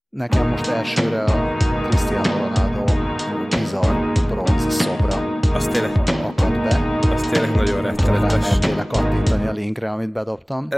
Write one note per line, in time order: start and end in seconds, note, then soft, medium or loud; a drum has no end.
0.32 1.08 B2 medium
0.32 1.08 D#3 medium
0.32 1.09 G#3 medium
0.32 1.09 A#3 medium
0.32 1.09 D#4 loud
0.32 kick loud
0.32 closed hi-hat medium
0.64 closed hi-hat medium
0.96 snare loud
0.96 snare medium
0.96 closed hi-hat loud
1.28 2.78 B2 loud
1.28 2.78 D#3 loud
1.28 2.79 G#3 medium
1.28 2.79 A#3 loud
1.28 2.79 D#4 loud
1.28 kick medium
1.28 closed hi-hat medium
1.61 kick medium
1.61 closed hi-hat loud
1.92 kick loud
1.92 closed hi-hat medium
2.24 snare loud
2.24 snare medium
2.24 closed hi-hat medium
2.56 kick medium
2.56 closed hi-hat medium
2.87 3.64 B2 medium
2.87 3.64 D#3 medium
2.87 3.64 G#3 loud
2.87 3.64 A#3 medium
2.87 3.64 D#4 loud
2.87 kick loud
2.87 closed hi-hat medium
3.19 closed hi-hat medium
3.51 snare loud
3.51 snare medium
3.51 closed hi-hat medium
3.83 4.31 B2 loud
3.83 4.31 D#3 medium
3.83 4.31 G#3 loud
3.83 4.31 A#3 medium
3.83 4.31 D#4 loud
3.83 kick medium
3.83 closed hi-hat medium
4.16 kick medium
4.16 closed hi-hat loud
4.45 5.06 B2 medium
4.45 5.07 D#3 medium
4.45 5.07 G#3 medium
4.45 5.07 A#3 medium
4.45 5.07 D#4 loud
4.45 kick loud
4.45 closed hi-hat medium
4.80 snare loud
4.80 snare medium
4.80 closed hi-hat medium
5.00 kick medium
5.11 5.41 B2 medium
5.11 5.41 D#3 medium
5.11 5.42 G#3 medium
5.11 5.42 A#3 medium
5.11 5.42 D#4 medium
5.11 closed hi-hat medium
5.42 6.19 B2 loud
5.42 6.19 D#3 medium
5.42 6.19 G#3 medium
5.42 6.19 A#3 medium
5.42 6.20 D#4 loud
5.42 kick loud
5.42 closed hi-hat loud
5.75 closed hi-hat medium
5.96 kick medium
6.07 snare loud
6.07 snare medium
6.07 closed hi-hat medium
6.38 7.89 B2 loud
6.38 7.89 D#3 loud
6.38 7.90 G#3 medium
6.38 7.90 A#3 loud
6.38 7.90 D#4 loud
6.38 kick medium
6.38 closed hi-hat medium
6.71 kick medium
6.71 closed hi-hat loud
7.03 kick loud
7.03 closed hi-hat medium
7.24 closed hi-hat medium
7.35 snare loud
7.35 snare medium
7.35 closed hi-hat medium
7.55 kick medium
7.67 closed hi-hat medium
7.98 8.40 G#1 loud
7.98 8.74 B2 loud
7.98 8.75 D#3 medium
7.98 8.75 G#3 loud
7.98 8.75 A#3 medium
7.98 8.75 D#4 loud
7.98 kick loud
7.98 closed hi-hat loud
8.30 closed hi-hat medium
8.51 8.60 F#1 medium
8.51 kick medium
8.62 snare loud
8.62 snare medium
8.62 closed hi-hat loud
8.94 9.20 G#1 medium
8.94 9.41 B2 loud
8.94 9.42 D#3 medium
8.94 9.42 G#3 loud
8.94 9.42 A#3 medium
8.94 9.42 D#4 loud
8.94 closed hi-hat medium
9.27 kick medium
9.27 closed hi-hat loud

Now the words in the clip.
Nekem most elsőre a Cristiano Ronaldo bizarr bronz szobra az tényleg, akad be. Az tényleg nagyon Nem tudom, rámertél kattintani a linkre, amit bedobtam.